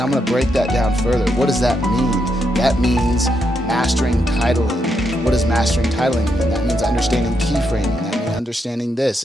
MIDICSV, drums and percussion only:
0, 0, Header, 1, 2, 480
1, 0, Start_track
1, 0, Tempo, 571429
1, 586, Time_signature, 4, 2, 24, 8
1, 7048, End_track
2, 0, Start_track
2, 0, Title_t, "Drums"
2, 107, Note_on_c, 9, 42, 52
2, 191, Note_off_c, 9, 42, 0
2, 227, Note_on_c, 9, 38, 127
2, 227, Note_on_c, 9, 42, 26
2, 311, Note_off_c, 9, 38, 0
2, 311, Note_off_c, 9, 42, 0
2, 347, Note_on_c, 9, 36, 113
2, 348, Note_on_c, 9, 42, 97
2, 348, Note_on_c, 9, 75, 76
2, 431, Note_off_c, 9, 36, 0
2, 432, Note_off_c, 9, 42, 0
2, 432, Note_off_c, 9, 75, 0
2, 467, Note_on_c, 9, 42, 52
2, 467, Note_on_c, 9, 75, 70
2, 548, Note_off_c, 9, 75, 0
2, 548, Note_on_c, 9, 75, 58
2, 551, Note_off_c, 9, 42, 0
2, 587, Note_on_c, 9, 36, 120
2, 587, Note_on_c, 9, 42, 50
2, 627, Note_off_c, 9, 75, 0
2, 627, Note_on_c, 9, 75, 50
2, 671, Note_off_c, 9, 36, 0
2, 671, Note_off_c, 9, 42, 0
2, 706, Note_on_c, 9, 42, 24
2, 711, Note_off_c, 9, 75, 0
2, 790, Note_off_c, 9, 42, 0
2, 826, Note_on_c, 9, 42, 95
2, 910, Note_off_c, 9, 42, 0
2, 946, Note_on_c, 9, 42, 49
2, 947, Note_on_c, 9, 36, 107
2, 1030, Note_off_c, 9, 42, 0
2, 1031, Note_off_c, 9, 36, 0
2, 1067, Note_on_c, 9, 38, 116
2, 1067, Note_on_c, 9, 42, 46
2, 1087, Note_off_c, 9, 42, 0
2, 1087, Note_on_c, 9, 42, 40
2, 1107, Note_off_c, 9, 42, 0
2, 1107, Note_on_c, 9, 42, 31
2, 1127, Note_off_c, 9, 42, 0
2, 1127, Note_on_c, 9, 42, 26
2, 1148, Note_off_c, 9, 42, 0
2, 1148, Note_on_c, 9, 42, 23
2, 1151, Note_off_c, 9, 38, 0
2, 1168, Note_off_c, 9, 42, 0
2, 1168, Note_on_c, 9, 42, 18
2, 1187, Note_off_c, 9, 42, 0
2, 1187, Note_on_c, 9, 42, 26
2, 1271, Note_off_c, 9, 42, 0
2, 1307, Note_on_c, 9, 42, 87
2, 1307, Note_on_c, 9, 69, 66
2, 1391, Note_off_c, 9, 42, 0
2, 1391, Note_off_c, 9, 69, 0
2, 1427, Note_on_c, 9, 36, 82
2, 1427, Note_on_c, 9, 42, 53
2, 1511, Note_off_c, 9, 36, 0
2, 1511, Note_off_c, 9, 42, 0
2, 1547, Note_on_c, 9, 42, 51
2, 1631, Note_off_c, 9, 42, 0
2, 1668, Note_on_c, 9, 42, 25
2, 1752, Note_off_c, 9, 42, 0
2, 1788, Note_on_c, 9, 42, 91
2, 1872, Note_off_c, 9, 42, 0
2, 1909, Note_on_c, 9, 42, 51
2, 1993, Note_off_c, 9, 42, 0
2, 2028, Note_on_c, 9, 42, 50
2, 2112, Note_off_c, 9, 42, 0
2, 2149, Note_on_c, 9, 38, 120
2, 2149, Note_on_c, 9, 42, 26
2, 2149, Note_on_c, 9, 69, 79
2, 2233, Note_off_c, 9, 38, 0
2, 2233, Note_off_c, 9, 42, 0
2, 2233, Note_off_c, 9, 69, 0
2, 2267, Note_on_c, 9, 36, 102
2, 2268, Note_on_c, 9, 42, 92
2, 2351, Note_off_c, 9, 36, 0
2, 2352, Note_off_c, 9, 42, 0
2, 2388, Note_on_c, 9, 42, 53
2, 2388, Note_on_c, 9, 75, 73
2, 2418, Note_off_c, 9, 75, 0
2, 2418, Note_on_c, 9, 75, 56
2, 2448, Note_off_c, 9, 75, 0
2, 2448, Note_on_c, 9, 75, 50
2, 2472, Note_off_c, 9, 42, 0
2, 2478, Note_off_c, 9, 75, 0
2, 2478, Note_on_c, 9, 75, 42
2, 2507, Note_on_c, 9, 36, 111
2, 2508, Note_off_c, 9, 75, 0
2, 2508, Note_on_c, 9, 42, 50
2, 2508, Note_on_c, 9, 75, 33
2, 2528, Note_off_c, 9, 42, 0
2, 2528, Note_on_c, 9, 42, 40
2, 2537, Note_off_c, 9, 75, 0
2, 2537, Note_on_c, 9, 75, 27
2, 2568, Note_off_c, 9, 42, 0
2, 2568, Note_off_c, 9, 75, 0
2, 2568, Note_on_c, 9, 42, 26
2, 2568, Note_on_c, 9, 75, 23
2, 2588, Note_off_c, 9, 42, 0
2, 2588, Note_on_c, 9, 42, 22
2, 2591, Note_off_c, 9, 36, 0
2, 2598, Note_off_c, 9, 75, 0
2, 2598, Note_on_c, 9, 75, 19
2, 2608, Note_off_c, 9, 42, 0
2, 2608, Note_on_c, 9, 42, 18
2, 2629, Note_off_c, 9, 42, 0
2, 2629, Note_on_c, 9, 42, 25
2, 2682, Note_off_c, 9, 75, 0
2, 2713, Note_off_c, 9, 42, 0
2, 2867, Note_on_c, 9, 36, 103
2, 2867, Note_on_c, 9, 42, 49
2, 2951, Note_off_c, 9, 36, 0
2, 2951, Note_off_c, 9, 42, 0
2, 2988, Note_on_c, 9, 42, 51
2, 3072, Note_off_c, 9, 42, 0
2, 3107, Note_on_c, 9, 42, 27
2, 3191, Note_off_c, 9, 42, 0
2, 3228, Note_on_c, 9, 42, 91
2, 3312, Note_off_c, 9, 42, 0
2, 3348, Note_on_c, 9, 42, 52
2, 3432, Note_off_c, 9, 42, 0
2, 3466, Note_on_c, 9, 36, 104
2, 3467, Note_on_c, 9, 42, 50
2, 3550, Note_off_c, 9, 36, 0
2, 3551, Note_off_c, 9, 42, 0
2, 3588, Note_on_c, 9, 42, 25
2, 3588, Note_on_c, 9, 75, 71
2, 3667, Note_off_c, 9, 75, 0
2, 3667, Note_on_c, 9, 75, 62
2, 3672, Note_off_c, 9, 42, 0
2, 3707, Note_off_c, 9, 75, 0
2, 3707, Note_on_c, 9, 42, 89
2, 3707, Note_on_c, 9, 75, 82
2, 3747, Note_off_c, 9, 75, 0
2, 3747, Note_on_c, 9, 75, 50
2, 3791, Note_off_c, 9, 42, 0
2, 3827, Note_on_c, 9, 42, 49
2, 3831, Note_off_c, 9, 75, 0
2, 3911, Note_off_c, 9, 42, 0
2, 3947, Note_on_c, 9, 42, 50
2, 4031, Note_off_c, 9, 42, 0
2, 4067, Note_on_c, 9, 38, 52
2, 4067, Note_on_c, 9, 42, 24
2, 4097, Note_off_c, 9, 38, 0
2, 4097, Note_on_c, 9, 38, 59
2, 4127, Note_off_c, 9, 38, 0
2, 4127, Note_on_c, 9, 38, 71
2, 4151, Note_off_c, 9, 42, 0
2, 4158, Note_off_c, 9, 38, 0
2, 4158, Note_on_c, 9, 38, 77
2, 4186, Note_on_c, 9, 36, 98
2, 4187, Note_off_c, 9, 38, 0
2, 4187, Note_on_c, 9, 38, 83
2, 4187, Note_on_c, 9, 75, 82
2, 4218, Note_off_c, 9, 38, 0
2, 4218, Note_on_c, 9, 38, 90
2, 4247, Note_off_c, 9, 38, 0
2, 4247, Note_on_c, 9, 38, 103
2, 4270, Note_off_c, 9, 36, 0
2, 4271, Note_off_c, 9, 75, 0
2, 4277, Note_off_c, 9, 38, 0
2, 4277, Note_on_c, 9, 38, 104
2, 4307, Note_on_c, 9, 69, 64
2, 4307, Note_on_c, 9, 75, 80
2, 4361, Note_off_c, 9, 38, 0
2, 4391, Note_off_c, 9, 69, 0
2, 4391, Note_off_c, 9, 75, 0
2, 4426, Note_on_c, 9, 36, 112
2, 4427, Note_on_c, 9, 42, 53
2, 4510, Note_off_c, 9, 36, 0
2, 4511, Note_off_c, 9, 42, 0
2, 4548, Note_on_c, 9, 42, 26
2, 4632, Note_off_c, 9, 42, 0
2, 4667, Note_on_c, 9, 42, 94
2, 4751, Note_off_c, 9, 42, 0
2, 4786, Note_on_c, 9, 36, 106
2, 4788, Note_on_c, 9, 42, 50
2, 4870, Note_off_c, 9, 36, 0
2, 4872, Note_off_c, 9, 42, 0
2, 4908, Note_on_c, 9, 38, 115
2, 4908, Note_on_c, 9, 42, 53
2, 4992, Note_off_c, 9, 38, 0
2, 4992, Note_off_c, 9, 42, 0
2, 5028, Note_on_c, 9, 42, 28
2, 5112, Note_off_c, 9, 42, 0
2, 5148, Note_on_c, 9, 42, 94
2, 5232, Note_off_c, 9, 42, 0
2, 5266, Note_on_c, 9, 36, 84
2, 5268, Note_on_c, 9, 42, 54
2, 5268, Note_on_c, 9, 69, 65
2, 5350, Note_off_c, 9, 36, 0
2, 5352, Note_off_c, 9, 42, 0
2, 5352, Note_off_c, 9, 69, 0
2, 5387, Note_on_c, 9, 42, 52
2, 5471, Note_off_c, 9, 42, 0
2, 5508, Note_on_c, 9, 42, 27
2, 5592, Note_off_c, 9, 42, 0
2, 5627, Note_on_c, 9, 42, 94
2, 5711, Note_off_c, 9, 42, 0
2, 5747, Note_on_c, 9, 42, 50
2, 5831, Note_off_c, 9, 42, 0
2, 5867, Note_on_c, 9, 42, 52
2, 5951, Note_off_c, 9, 42, 0
2, 5987, Note_on_c, 9, 38, 119
2, 5987, Note_on_c, 9, 42, 12
2, 5987, Note_on_c, 9, 69, 81
2, 6067, Note_off_c, 9, 42, 0
2, 6067, Note_on_c, 9, 42, 16
2, 6071, Note_off_c, 9, 38, 0
2, 6071, Note_off_c, 9, 69, 0
2, 6106, Note_on_c, 9, 36, 101
2, 6147, Note_off_c, 9, 42, 0
2, 6147, Note_on_c, 9, 42, 22
2, 6190, Note_off_c, 9, 36, 0
2, 6226, Note_off_c, 9, 42, 0
2, 6226, Note_on_c, 9, 42, 91
2, 6226, Note_on_c, 9, 75, 83
2, 6310, Note_off_c, 9, 42, 0
2, 6310, Note_off_c, 9, 75, 0
2, 6346, Note_on_c, 9, 42, 56
2, 6430, Note_off_c, 9, 42, 0
2, 6467, Note_on_c, 9, 42, 26
2, 6551, Note_off_c, 9, 42, 0
2, 6586, Note_on_c, 9, 42, 97
2, 6670, Note_off_c, 9, 42, 0
2, 6826, Note_on_c, 9, 38, 116
2, 6826, Note_on_c, 9, 42, 55
2, 6910, Note_off_c, 9, 38, 0
2, 6910, Note_off_c, 9, 42, 0
2, 6947, Note_on_c, 9, 42, 30
2, 6947, Note_on_c, 9, 45, 89
2, 7007, Note_off_c, 9, 45, 0
2, 7007, Note_on_c, 9, 45, 75
2, 7031, Note_off_c, 9, 42, 0
2, 7048, Note_off_c, 9, 45, 0
2, 7048, End_track
0, 0, End_of_file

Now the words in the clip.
I'm going to break that down further. What does that mean? That means mastering titling. What does mastering titling mean? That means understanding keyframing. That means understanding this.